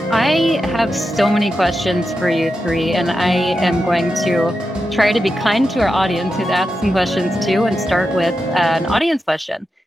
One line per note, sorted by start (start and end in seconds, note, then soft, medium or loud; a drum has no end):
0.00 0.10 D#3 medium
0.00 0.11 G#4 medium
0.00 0.10 C5 medium
0.00 0.90 C5 medium
0.11 0.62 G#2 soft
0.11 0.56 D#3 medium
0.11 0.47 F#3 soft
0.11 0.47 C4 soft
0.11 0.47 D#4 medium
0.11 0.24 F#4 soft
0.11 0.24 G#4 soft
0.11 0.24 C5 medium
0.11 0.24 D#5 soft
0.11 pandeiro medium
0.11 tamborim medium
0.11 maracas medium
0.11 surdo medium
0.25 0.35 G#4 medium
0.25 0.36 C5 medium
0.25 0.36 D#5 medium
0.25 pandeiro soft
0.25 maracas soft
0.36 muted cavaquinho stroke soft
0.36 pandeiro medium
0.49 0.72 F#3 soft
0.49 0.72 C4 medium
0.49 0.72 D#4 medium
0.49 0.88 G#4 soft
0.49 0.88 C5 medium
0.49 0.87 D#5 medium
0.49 pandeiro medium
0.49 tamborim medium
0.49 maracas medium
0.63 1.12 D#3 medium
0.63 0.87 F3 medium
0.63 pandeiro medium
0.63 tamborim medium
0.63 maracas medium
0.63 surdo medium
0.76 0.98 F#3 medium
0.76 0.99 C4 medium
0.76 0.98 D#4 medium
0.76 pandeiro soft
0.76 maracas soft
0.87 1.12 D#3 medium
0.87 1.01 F#4 medium
0.87 1.00 G#4 medium
0.87 1.00 C5 soft
0.87 0.99 C#5 medium
0.87 0.98 D#5 medium
0.87 pandeiro medium
0.87 tamborim medium
0.99 1.36 F3 medium
0.99 1.36 G#3 soft
0.99 1.36 D#4 medium
0.99 1.14 G#4 medium
0.99 1.14 C5 medium
0.99 1.13 D#5 medium
0.99 1.06 D#5 medium
0.99 pandeiro medium
0.99 maracas medium
1.13 1.64 C#3 medium
1.13 1.48 C#3 medium
1.13 1.27 F4 soft
1.13 1.27 G#4 soft
1.13 1.27 C#5 soft
1.13 1.27 D#5 medium
1.13 1.30 F5 loud
1.13 pandeiro medium
1.13 tamborim medium
1.13 maracas medium
1.13 surdo medium
1.28 1.38 G#4 medium
1.28 1.38 C#5 medium
1.28 1.39 D#5 medium
1.28 1.38 G#5 medium
1.28 pandeiro soft
1.28 tamborim medium
1.28 maracas soft
1.38 1.65 F3 soft
1.38 1.65 G#3 soft
1.38 1.65 D#4 medium
1.38 1.44 G#5 medium
1.38 muted cavaquinho stroke soft
1.38 pandeiro medium
1.38 maracas medium
1.50 1.64 C#3 medium
1.50 1.65 G#4 soft
1.50 1.64 C#5 medium
1.50 1.64 D#5 medium
1.50 1.92 F5 medium
1.50 pandeiro medium
1.50 tamborim medium
1.50 maracas medium
1.65 2.18 G#2 medium
1.65 1.78 F4 soft
1.65 1.78 G#4 soft
1.65 1.78 C#5 soft
1.65 1.78 D#5 medium
1.65 pandeiro medium
1.65 tamborim medium
1.65 maracas medium
1.65 surdo loud
1.79 2.02 F3 medium
1.79 2.02 G#3 medium
1.79 2.02 D#4 medium
1.79 2.03 G#4 medium
1.79 2.02 C#5 medium
1.79 2.01 D#5 medium
1.79 pandeiro soft
1.79 maracas soft
1.90 2.69 D#5 medium
1.90 pandeiro medium
1.90 tamborim medium
2.02 2.52 G#3 medium
2.02 2.52 A#3 medium
2.02 2.52 F4 medium
2.02 2.16 G#4 medium
2.02 2.16 C#5 medium
2.02 2.16 D#5 medium
2.02 pandeiro medium
2.02 maracas medium
2.17 2.62 C#3 medium
2.17 2.67 C#3 medium
2.17 2.30 G#4 soft
2.17 2.30 C#5 soft
2.17 2.30 F5 medium
2.17 2.29 A#5 soft
2.17 pandeiro medium
2.17 tamborim medium
2.17 maracas medium
2.17 surdo medium
2.30 2.42 C#5 medium
2.30 2.42 F5 medium
2.30 2.43 A#5 medium
2.30 pandeiro soft
2.30 maracas soft
2.42 muted cavaquinho stroke soft
2.42 pandeiro medium
2.54 2.78 G#3 medium
2.54 2.78 A#3 soft
2.54 2.78 F4 medium
2.54 2.93 C#5 soft
2.54 2.94 F5 medium
2.54 2.93 A#5 medium
2.54 pandeiro medium
2.54 tamborim medium
2.54 maracas medium
2.68 3.18 C#3 medium
2.68 3.03 C#3 medium
2.68 pandeiro medium
2.68 tamborim medium
2.68 maracas medium
2.68 surdo loud
2.81 3.04 G#3 medium
2.81 3.04 A#3 medium
2.81 3.05 F4 medium
2.81 pandeiro soft
2.81 maracas soft
2.93 3.07 G#4 soft
2.93 3.07 C#5 medium
2.93 3.06 F5 medium
2.93 3.05 A#5 soft
2.93 pandeiro medium
2.93 tamborim medium
2.93 maracas medium
3.05 3.18 C#3 medium
3.05 3.42 F#3 medium
3.05 3.42 A#3 medium
3.05 3.42 C#4 medium
3.05 3.20 C#5 medium
3.05 3.22 D#5 medium
3.05 3.20 F5 medium
3.05 3.19 A#5 medium
3.05 pandeiro medium
3.05 maracas medium
3.20 3.70 F#2 medium
3.20 3.54 F#3 medium
3.20 3.33 F#4 medium
3.20 3.34 A#4 soft
3.20 3.34 C#5 soft
3.20 3.34 F5 loud
3.20 3.33 F#5 soft
3.20 pandeiro medium
3.20 tamborim medium
3.20 maracas medium
3.20 surdo medium
3.33 3.46 A#4 medium
3.33 3.46 C#5 medium
3.33 3.46 F#5 medium
3.33 3.57 G#5 loud
3.33 pandeiro soft
3.33 tamborim medium
3.33 maracas soft
3.45 3.81 F#3 soft
3.45 3.81 A#3 medium
3.45 3.81 C#4 medium
3.45 muted cavaquinho stroke soft
3.45 pandeiro medium
3.55 3.70 F#3 medium
3.55 3.72 C#5 medium
3.55 3.85 F#5 medium
3.55 3.71 F#5 medium
3.55 pandeiro medium
3.55 tamborim medium
3.55 maracas medium
3.60 3.72 A#4 soft
3.72 4.22 C#3 medium
3.72 4.24 F#3 medium
3.72 3.85 F#4 soft
3.72 3.85 A#4 medium
3.72 3.85 C#5 medium
3.72 3.84 F#5 medium
3.72 pandeiro medium
3.72 tamborim medium
3.72 maracas medium
3.72 surdo loud
3.84 4.07 F#3 medium
3.84 4.08 A#3 medium
3.84 4.08 C#4 medium
3.84 4.09 C#5 medium
3.84 3.97 F5 medium
3.84 4.08 F#5 medium
3.84 pandeiro soft
3.84 maracas soft
3.88 4.10 A#4 soft
3.95 4.75 D#5 medium
3.95 pandeiro medium
3.95 tamborim medium
3.95 maracas medium
4.09 4.58 D#3 medium
4.09 4.59 G#3 medium
4.09 4.59 C4 medium
4.09 4.23 A#4 medium
4.09 4.23 C#5 medium
4.09 4.22 F#5 medium
4.09 pandeiro medium
4.09 maracas medium
4.24 4.74 G#2 medium
4.24 4.68 G#3 medium
4.24 4.36 D#4 soft
4.24 4.37 G#4 soft
4.24 4.37 C5 medium
4.24 4.37 D#5 medium
4.24 pandeiro medium
4.24 tamborim medium
4.24 maracas medium
4.24 surdo medium
4.38 4.48 G#4 medium
4.38 4.49 C5 medium
4.38 4.49 D#5 medium
4.38 pandeiro soft
4.38 maracas soft
4.49 muted cavaquinho stroke soft
4.49 pandeiro medium
4.60 4.75 D#3 soft
4.60 4.84 G#3 soft
4.60 4.85 C4 medium
4.60 5.01 G#4 medium
4.60 5.01 C5 medium
4.60 5.00 D#5 medium
4.60 pandeiro medium
4.60 tamborim medium
4.60 maracas medium
4.75 4.89 D#3 medium
4.75 5.09 G#3 medium
4.75 pandeiro medium
4.75 tamborim medium
4.75 maracas medium
4.75 surdo loud
4.89 5.11 D#3 medium
4.89 5.11 G#3 medium
4.89 5.12 C4 medium
4.89 pandeiro soft
4.89 maracas soft
5.01 5.13 D#4 soft
5.01 5.13 G#4 medium
5.01 5.13 C5 medium
5.01 5.11 D#5 medium
5.01 5.15 F5 medium
5.01 pandeiro medium
5.01 tamborim medium
5.01 maracas medium
5.12 5.25 D#3 medium
5.12 5.49 F3 medium
5.12 5.49 G#3 medium
5.12 5.49 D#4 medium
5.12 5.27 G#4 medium
5.12 5.26 C5 medium
5.12 5.26 D#5 medium
5.12 5.30 F#5 medium
5.12 pandeiro medium
5.12 maracas medium
5.27 5.60 C#3 medium
5.27 5.77 C#3 medium
5.27 5.40 F4 soft
5.27 5.40 G#4 soft
5.27 5.40 C#5 soft
5.27 5.39 D#5 medium
5.27 5.42 G#5 loud
5.27 pandeiro medium
5.27 tamborim medium
5.27 maracas medium
5.27 surdo medium
5.40 5.51 G#4 medium
5.40 5.51 C#5 medium
5.40 5.52 D#5 medium
5.40 5.52 A#5 medium
5.40 pandeiro soft
5.40 tamborim medium
5.40 maracas soft
5.52 5.88 F3 soft
5.52 5.88 G#3 medium
5.52 5.88 D#4 medium
5.52 5.58 A#5 medium
5.52 muted cavaquinho stroke soft
5.52 pandeiro medium
5.52 maracas medium
5.64 5.76 C#3 medium
5.64 5.78 G#4 medium
5.64 5.78 C#5 medium
5.64 5.77 D#5 medium
5.64 pandeiro medium
5.64 tamborim medium
5.64 maracas medium
5.78 6.28 G#2 medium
5.78 6.31 C#3 medium
5.78 5.91 F4 medium
5.78 5.91 G#4 medium
5.78 5.92 C#5 medium
5.78 5.90 D#5 medium
5.78 pandeiro medium
5.78 tamborim medium
5.78 maracas medium
5.78 surdo loud
5.92 6.27 F3 medium
5.92 6.27 G#3 medium
5.92 6.27 D#4 medium
5.92 6.16 G#4 soft
5.92 6.15 C#5 medium
5.92 6.14 D#5 medium
5.92 pandeiro soft
5.92 maracas soft
6.03 6.17 F#5 medium
6.03 pandeiro medium
6.03 tamborim medium
6.16 6.29 G#4 medium
6.16 6.29 C#5 medium
6.16 6.29 D#5 medium
6.16 6.31 G#5 medium
6.16 pandeiro medium
6.16 maracas medium
6.29 6.80 F#3 soft
6.29 6.75 F#3 loud
6.29 6.65 A#3 soft
6.29 6.66 C#4 medium
6.29 6.66 G#4 medium
6.29 6.42 A#4 soft
6.29 6.43 C#5 soft
6.29 6.43 F#5 soft
6.29 6.43 G#5 medium
6.29 6.43 A#5 medium
6.29 pandeiro medium
6.29 tamborim medium
6.29 maracas medium
6.29 surdo medium
6.43 6.54 C#5 medium
6.43 6.55 F#5 medium
6.43 6.55 G#5 medium
6.43 6.49 C#6 loud
6.43 pandeiro soft
6.43 maracas soft
6.55 6.61 C#6 loud
6.55 muted cavaquinho stroke soft
6.55 pandeiro medium
6.67 6.90 A#3 soft
6.67 6.91 C#4 medium
6.67 6.91 G#4 medium
6.67 7.06 C#5 soft
6.67 7.07 F#5 medium
6.67 7.06 G#5 medium
6.67 pandeiro medium
6.67 tamborim medium
6.67 maracas medium
6.82 7.31 C#3 medium
6.82 7.16 F#3 medium
6.82 pandeiro medium
6.82 tamborim medium
6.82 maracas medium
6.82 surdo medium
6.96 7.18 A#3 medium
6.96 7.18 C#4 medium
6.96 7.18 G#4 medium
6.96 pandeiro soft
6.96 maracas soft
7.07 7.19 A#4 soft
7.07 7.21 C#5 medium
7.07 7.20 C#5 medium
7.07 7.19 F#5 medium
7.07 7.18 G#5 medium
7.07 pandeiro medium
7.07 tamborim medium
7.19 7.55 D#3 medium
7.19 7.31 G3 medium
7.19 7.56 A#3 medium
7.19 7.56 C4 medium
7.19 7.33 C#5 medium
7.19 7.47 D#5 medium
7.19 7.33 F#5 soft
7.19 7.32 G#5 medium
7.19 pandeiro medium
7.19 maracas medium
7.34 7.84 G#2 medium
7.34 7.67 G#3 medium
7.34 7.46 A#4 medium
7.34 7.46 C5 soft
7.34 7.46 G#5 medium
7.34 pandeiro medium
7.34 tamborim medium
7.34 maracas medium
7.34 surdo medium
7.46 7.58 C5 medium
7.46 7.72 F5 medium
7.46 7.59 G#5 medium
7.46 pandeiro soft
7.46 tamborim medium
7.46 maracas soft
7.59 muted cavaquinho stroke soft
7.59 pandeiro medium
7.71 7.85 D#3 medium
7.71 7.83 G#3 loud
7.71 7.94 A#3 medium
7.71 7.95 C4 medium
7.71 7.85 C5 medium
7.71 8.01 D#5 medium
7.71 7.84 G#5 medium
7.71 pandeiro medium
7.71 tamborim medium
7.71 maracas medium
7.85 8.30 D#3 medium
7.85 7.98 D#3 medium
7.85 7.98 A#4 soft
7.85 7.98 C5 soft
7.85 7.98 G#5 medium
7.85 pandeiro medium
7.85 tamborim medium
7.85 maracas medium
7.85 surdo loud
7.99 8.34 D#3 medium
7.99 8.34 A#3 medium
7.99 8.34 C4 medium
7.99 8.24 C5 medium
7.99 8.24 C#5 medium
7.99 8.22 G#5 medium
7.99 pandeiro soft
7.99 maracas soft
8.11 pandeiro medium
8.11 tamborim medium
8.23 8.98 C5 medium
8.23 8.37 C5 medium
8.23 8.36 G#5 medium
8.23 pandeiro medium
8.23 maracas medium
8.38 8.87 G#2 medium
8.38 8.82 D#3 medium
8.38 8.62 D#3 soft
8.38 8.63 A#3 medium
8.38 8.63 C4 medium
8.38 8.50 A#4 soft
8.38 8.50 C5 soft
8.38 8.50 G#5 soft
8.38 pandeiro medium
8.38 tamborim medium
8.38 maracas medium
8.38 surdo medium
8.51 8.62 C5 soft
8.51 8.62 G#5 medium
8.51 pandeiro soft
8.51 maracas soft
8.62 muted cavaquinho stroke soft
8.62 pandeiro medium
8.62 maracas medium
8.74 8.88 D#3 medium
8.74 8.98 A#3 medium
8.74 8.98 C4 medium
8.74 8.99 C5 medium
8.74 8.99 G#5 medium
8.74 pandeiro medium
8.74 tamborim medium
8.74 maracas medium
8.85 8.99 D#3 medium
8.85 8.99 G#3 medium
8.85 pandeiro medium
8.85 tamborim medium
8.85 maracas medium
8.85 surdo loud
8.92 tamborim medium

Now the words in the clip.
I have so many questions for you three, and I am going to try to be kind to our audience who's asked some questions too and start with an audience question.